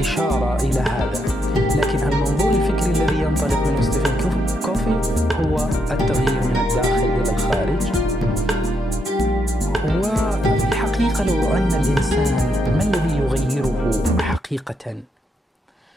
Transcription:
Already playing: D#1 G3 D4 D#4 F4 A#4 D5
0.03 cabasa
0.17 G4, cabasa
0.30 A#1, high conga, cabasa
0.59 cabasa
0.71 G1, high conga, cabasa
0.86 kick, cross-stick, cabasa
0.98 G#1 C3 G#3 A#3 C4 D#4 G4 A#4, kick
1.14 high conga, cabasa
1.24 G#1 G#3 C4 D#4, kick
1.28 G4 A#4, cabasa
1.42 cabasa
1.55 G4, mid tom, high conga
1.69 G#1, kick, mid tom, cabasa
1.83 cross-stick, cabasa
1.97 high conga, cabasa
2.11 A#4
2.26 cabasa
2.38 G#1 G4, cabasa
2.53 high conga, cabasa
2.63 G#3 C4 D#4
2.68 G4 A#4
2.81 cabasa
2.94 G4, high conga, cabasa
3.08 kick, cross-stick, low conga, cabasa
3.22 C2
3.36 high conga, low conga, cabasa
3.46 G#1 G#3 C4 D#4 A#4, kick
3.51 G4 D#5, cabasa
3.65 cabasa
3.77 mid tom, high conga
3.91 G#1, cabasa
4.05 cross-stick, cabasa
4.19 high conga, cabasa
4.32 low conga
4.48 cabasa
4.62 cabasa
4.75 D#1, high conga, cabasa
4.85 G#3 C4 D#4
4.90 G4 A#4
5.03 cabasa
5.16 D#2, high conga, cabasa
5.30 kick, cross-stick, cabasa
5.44 kick
5.57 D#1, high conga, cabasa
5.68 D#1 G3 D4 D#4 F4, kick
5.72 F4 A#4, cabasa
5.87 cabasa
5.99 G4, mid tom, high conga
6.14 D#1, kick, mid tom, cabasa
6.27 cross-stick, cabasa
6.42 high conga, cabasa
6.55 A#4
6.70 cabasa
6.83 D#1 G4, cabasa
6.96 high conga, cabasa
7.07 G3 D4 D#4
7.13 F4 A#4
7.25 cabasa
7.38 G4, high conga, cabasa
7.53 kick, cross-stick, low conga, cabasa
7.66 G1
7.80 high conga, low conga, cabasa
7.90 D#1 G3 D4 D#4 F4, kick, cabasa
7.95 F4 D5
8.09 cabasa
8.21 mid tom, high conga
8.36 D#1, cabasa
8.49 F4, cross-stick, cabasa
8.64 high conga, cabasa
8.92 cabasa
9.05 G4, cabasa
9.19 A#1, high conga, cabasa
9.48 cabasa
9.61 G1, high conga, cabasa
9.75 kick, cross-stick, cabasa
9.87 G#1 C3 G#3 A#3 C4 D#4 G4 A#4 G5, kick
10.03 high conga, cabasa
10.13 G#1 G#3 C4 D#4, kick
10.17 G4 A#4, cabasa
10.31 cabasa
10.44 G4, mid tom, high conga
10.58 G#1, kick, mid tom, cabasa
10.72 cross-stick, cabasa
10.86 high conga, cabasa
11.00 A#4
11.15 cabasa
11.27 G#1 G4, cabasa
11.42 high conga, cabasa
11.52 G#3 C4 D#4
11.57 G4 A#4
11.70 cabasa
11.83 high conga, cabasa
11.97 kick, cross-stick, low conga, cabasa
12.10 C2 G#4
12.25 high conga, low conga, cabasa
12.34 G#1 G#3 C4 D#4, kick
12.39 D#5 G5, cabasa
12.54 cabasa
12.65 mid tom, high conga
12.80 G#1, kick, cabasa
12.93 cross-stick, cabasa
13.09 high conga, cabasa
13.37 cabasa
13.50 cabasa
13.64 D#1, high conga, cabasa
13.74 G#3 C4 D#4
13.79 G4 A#4
13.93 cabasa
14.04 D#2, high tom, high conga, cabasa
14.19 kick, cross-stick, high tom, cabasa
14.33 kick

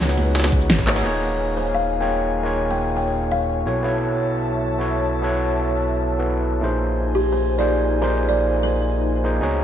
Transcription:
Already playing: C#2 B3 D#4 F#4 G#4 B4 C#5 F#5
0.00 snare, closed hi-hat, shaker
0.09 snare, closed hi-hat, shaker
0.17 closed hi-hat, ride, high conga
0.26 closed hi-hat
0.35 snare, closed hi-hat, shaker
0.39 snare, closed hi-hat
0.44 snare, closed hi-hat, high bongo, shaker
0.52 C#2, kick, closed hi-hat, ride
0.61 shaker
0.70 G#1, snare, closed hi-hat, shaker
0.78 kick, snare, high bongo, shaker
0.86 B3 D#4 F#4 G#4 C#5, clap, closed hi-hat, open hi-hat, ride, high conga
0.96 snare, closed hi-hat, high bongo, shaker
1.03 D#1 A#3 D#4 F4 G#4 C#5 F5 G#5, crash
1.57 C5
1.74 F5
1.99 A#3 D#4 F4 G#4 C#5 G5
2.43 A#3 D#4 F4 G#4 C#5
2.71 G5
2.97 G5
3.31 F5
3.65 B1 B3 E4 F#4 A4 C#5 E5 A5
3.82 B3 E4 F#4 A4 C#5
4.78 B3 E4 F#4 A4 C#5
5.21 B3 E4 F#4 A4 C#5
6.18 B3 E4 F#4 A4 B4
6.61 A#1 A#3 D#4 F4 G#4 C5 G#5
7.15 G4
7.32 C5
7.58 A#3 D#4 F4 G#4 C5 D5
8.01 A#3 D#4 F4 G#4 C5
8.29 D5
8.63 A#4
9.24 A#3 D#4 F4 G#4 C5
9.40 C#2 B3 D#4 F#4 G#4 B4 C#5 F#5, riser

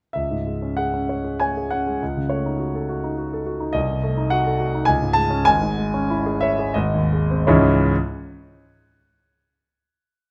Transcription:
0.13 C#2 E5
0.31 G#2
0.47 G#3
0.62 C#4
0.77 G#4 F#5
0.94 C#4
1.09 C#5
1.24 G#4
1.40 C#5 G#5
1.57 G#4
1.71 C#4 F#5
1.87 G#3
2.02 C#2
2.17 C#3
2.29 A3 C#5
2.46 D#4
2.59 F#4
2.75 A4
2.89 F#4
3.04 D#4
3.18 F#4
3.33 A4
3.46 F#4
3.60 D#4
3.73 C2 D#5
3.90 C3
4.03 A3
4.17 D#4
4.30 F#4 F#5
4.47 A4
4.60 F#4
4.75 D#4
4.85 C#2 G#5
5.02 G#2
5.13 G#3 A5
5.30 C#4
5.45 G#1 G#5
5.62 G#2
5.78 G#3
5.94 C#4
6.10 E4
6.26 G#4
6.41 C#5 E5
6.59 G#4
6.74 G#1 D#5
6.94 D#2
7.13 G#3
7.31 C4
7.47 C#2 G#2 E3 G#3 C#4 E4 C#5

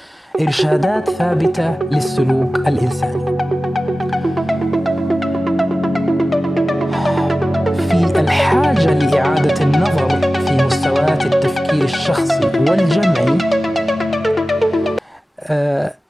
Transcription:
0.34 F#2 C#3 A3 F#4 C#5 F#5
0.47 F#5
0.59 F#4
0.71 F#4
0.83 F#5
0.96 F#4
1.08 F#4
1.20 F#5
1.32 F#4
1.45 F#4
1.56 F#5
1.69 F#4
1.81 F#4
1.93 F#5
2.05 F#4
2.18 F#4
2.29 B4 F#5
2.42 F#4
2.54 F#4
2.66 F#5
2.78 F#4
2.91 F#4
3.03 F#5
3.15 F#4
3.27 F#4
3.40 F#5
3.51 F#4
3.64 F#4
3.76 F#5
3.88 F#4
4.00 F#4
4.13 F#5
4.25 E4 C#5 E5
4.37 E4
4.49 E5
4.61 E4
4.73 E4
4.86 E5
4.98 E4
5.10 E4
5.22 E5
5.35 E4
5.47 E4
5.59 E5
5.71 E4
5.84 E4
5.95 E5
6.08 E4
6.20 E4 D5 F#5
6.32 D5
6.44 E4
6.57 E4
6.68 D5
6.81 E4
6.93 E4
7.05 D5
7.17 E4
7.30 E4
7.42 F#4
7.54 E5
7.66 A4
7.79 E4
7.90 E5
8.03 F#4
8.15 F#4 C#5
8.27 F#5
8.39 C#5
8.52 F#4
8.64 F#5
8.76 C#5
8.88 F#4
9.00 F#5
9.12 C#5
9.25 F#4
9.37 F#5
9.49 C#5
9.61 F#4
9.74 F#5
9.86 C#5
9.98 F#4
10.10 F#5
10.22 C#5
10.34 F#4
10.47 F#5
10.59 C#5
10.71 F#4
10.83 F#5
10.96 C#5
11.08 F#4
11.20 F#5
11.32 C#5
11.44 F#4
11.56 F#5
11.69 C#5
11.81 F#4
11.93 F#5
12.05 A3 E4 C#5 E5
12.18 E4
12.30 E5
12.42 C#5
12.54 E4
12.66 E5
12.78 C#5
12.91 E4
13.03 E5
13.15 C#5
13.27 E4
13.40 E5
13.52 C#5
13.64 E4
13.76 E5
13.88 C#5
14.00 E4 F#4 D5
14.13 D5
14.25 A4
14.37 E4
14.49 D5
14.62 A4
14.73 E4
14.86 D5

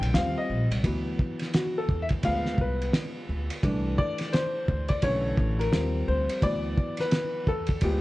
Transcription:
Already playing: D3 E3 A3 C#4 G5
0.01 B1, ride
0.14 D#2 F3 G3 C4 F5, snare, hi-hat pedal, ride
0.38 D#5
0.50 A#1
0.71 C2, ride
0.84 D2 E3 F#3 B3, kick, ride
1.19 kick
1.39 snare, ride
1.54 F#4, snare, hi-hat pedal, ride
1.78 A4
1.89 E2, kick
2.02 E5
2.09 kick, ride
2.23 D2 F3 G#3 B3 F5, kick, ride
2.45 snare
2.58 C2 B4, kick
2.82 ride
2.93 snare, hi-hat pedal, ride
3.29 D2
3.50 ride
3.63 C2 E3 A3 D4, kick, ride
3.98 D5, kick
4.18 snare, ride
4.33 C5, snare, hi-hat pedal, ride
4.68 D2, kick
4.88 D5, kick, ride
5.02 B1 D3 E3 A3 C#4 C#5, kick, ride
5.37 A1, kick
5.59 A#4, ride
5.72 D#2 F3 G3 C4, snare, hi-hat pedal, ride
6.08 D2 C5
6.29 ride
6.42 D2 E3 F#3 B3 D5, kick, ride
6.78 kick
6.97 B4, snare, ride
7.11 snare, hi-hat pedal, ride
7.47 E2 A4, kick
7.67 kick, ride
7.81 D2 F3 G#3 B3 G4, kick, ride

